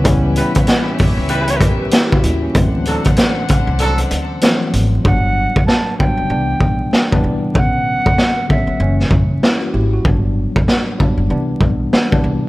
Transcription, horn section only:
X:1
M:4/4
L:1/16
Q:"Swing 16ths" 1/4=96
K:Glyd
V:1 name="Horn section"
z2 [G,EB] z4 z [G,EB]2 z6 | z2 [F,DA] z4 z [F,DA]2 z6 | z16 | z16 |
z16 |]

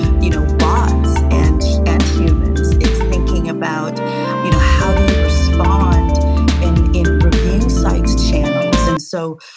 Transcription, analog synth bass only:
X:1
M:4/4
L:1/16
Q:"Swing 16ths" 1/4=107
K:Dm
V:1 name="Analog synth bass" clef=bass
D,,8 D,,3 D,,4- D,,- | D,,4 A,,,4 z8 | D,,8 D,,3 D,,4- D,,- | D,,4 A,,,8 z2 A,,, z |]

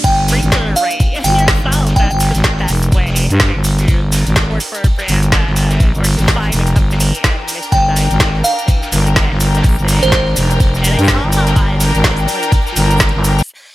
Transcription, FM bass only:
X:1
M:4/4
L:1/16
Q:"Swing 16ths" 1/4=125
K:Gphr
V:1 name="FM bass" clef=bass
G,,,3 A,,,3 z4 G,,,3 G,,,3 | B,,, G,,,2 A,,,3 F,,,2 F,,,3 G,,2 G,,,3 | G,,,3 A,,,3 z4 G,,,3 G,,,3 | B,,, G,,,2 A,,,3 F,,,2 G,,,3 z4 z |
G,,,3 A,,,3 z4 G,,,3 G,,,3 | B,,, G,,,2 A,,,3 F,,,2 F,,,3 G,,2 G,,,3 | G,,,3 A,,,3 z4 G,,,3 G,,,3 |]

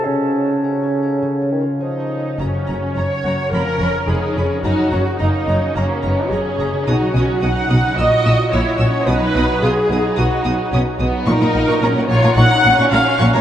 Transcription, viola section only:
X:1
M:4/4
L:1/16
Q:1/4=108
K:F#
V:1 name="Viola section"
z12 D4 | C4 c4 A4 G4 | F4 D4 C4 G4 | F4 f4 d4 c4 |
B4 G4 F4 z4 | A6 c2 f4 e3 c |]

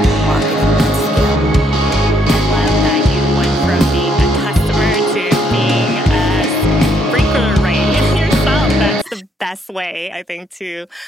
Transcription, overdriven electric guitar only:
X:1
M:4/4
L:1/16
Q:1/4=80
K:Ab
V:1 name="Overdriven electric guitar"
[A,,E,A,DEA]2 [A,DEA]2 [A,,E,A,DEA]2 [A,DEA]3 [A,DEA] [A,DEA]2 [A,,E,A,DEA]2 [A,DEA] [A,DEA] | [D,A,DFA]2 [A,DFA]2 [D,A,DFA]2 [A,DFA]3 [DFA] [A,DFA]2 [D,A,DFA]2 [A,DFA] [DFA] | [A,,D,A,DE]2 [D,A,DE]2 [A,,D,A,DE]2 [D,A,DE]3 [A,DE] [D,A,DE]2 [A,,D,A,DE]2 [D,A,DE] [A,DE] |]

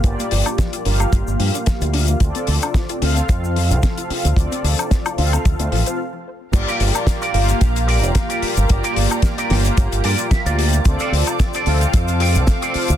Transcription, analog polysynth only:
X:1
M:4/4
L:1/8
Q:"Swing 16ths" 1/4=111
K:Gm
V:1 name="Analog polysynth"
[B,FGd]3 [B,FGf]4- [B,FGf] | [CFAd]3 [CFAf]4- [CFAf] | [CFAd]3 [CFAf]3 z2 | [B,FGd]3 [B,FGf]4- [B,FGf] |
[B,FGd]3 [B,FG]4- [B,FG] | [CFAd]3 [CFAf]4- [CFAf] |]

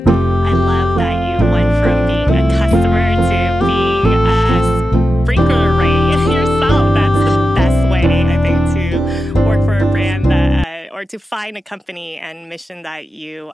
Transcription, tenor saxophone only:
X:1
M:6/8
L:1/8
Q:3/8=45
K:Flyd
V:1 name="Tenor saxophone"
G2 F D2 E | F2 G A2 z | G2 A G2 E | D2 z4 |]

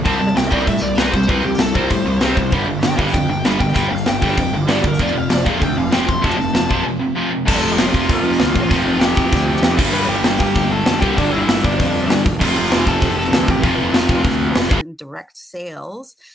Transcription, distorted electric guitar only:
X:1
M:4/4
L:1/8
Q:1/4=194
K:Flyd
V:1 name="Distorted electric guitar" clef=bass
[C,G,C] [C,G,] [C,G,] [C,G,C] [C,G,] [C,G,] [C,G,C] [C,G,] | [C,G,C] [C,G,] [C,G,] [C,G,C] [C,G,] [C,G,] [C,G,C] [C,G,] | [G,,D,G,] [G,,D,] [G,,D,] [G,,D,G,] [G,,D,] [G,,D,] [G,,D,G,] [G,,D,] | [G,,D,G,] [G,,D,] [G,,D,] [G,,D,G,] [G,,D,] [G,,D,] [G,,D,G,] [G,,D,] |
[F,,C,F,] [F,,C,] [F,,C,] [F,,C,F,] [F,,C,] [F,,C,] [F,,C,F,] [F,,C,] | [F,,C,F,] [F,,C,] [F,,C,] [F,,C,F,] [F,,C,] [F,,C,] [F,,C,F,] [F,,C,] | [F,,C,F,]8 | [F,,C,F,]6- [F,,C,F,] [G,,D,G,]- |
[G,,D,G,]6- [G,,D,G,] [G,,D,G,]- | [G,,D,G,]6- [G,,D,G,] z | [F,,C,F,]8 | [F,,C,F,]6- [F,,C,F,] [G,,D,G,] |]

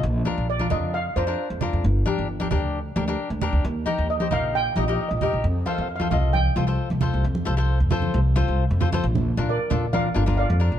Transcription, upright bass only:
X:1
M:4/4
L:1/16
Q:1/4=133
K:Bb
V:1 name="Upright bass" clef=bass
B,,,2 z B,,,3 F,,4 F,,2 z F,,2 F,, | G,,,2 z G,,,3 D,,4 D,,2 z D,,2 D,, | E,,2 z E,,3 B,,,4 B,,,2 z B,,,2 B,,, | F,,2 z F,,3 C,,4 C,,2 z C,,2 C,, |
F,,2 C,,3 F,,3 C,,3 C,,2 F,,3 | B,,,3 B,,2 z B,,,4 G,,,3 F,,2 B,,, |]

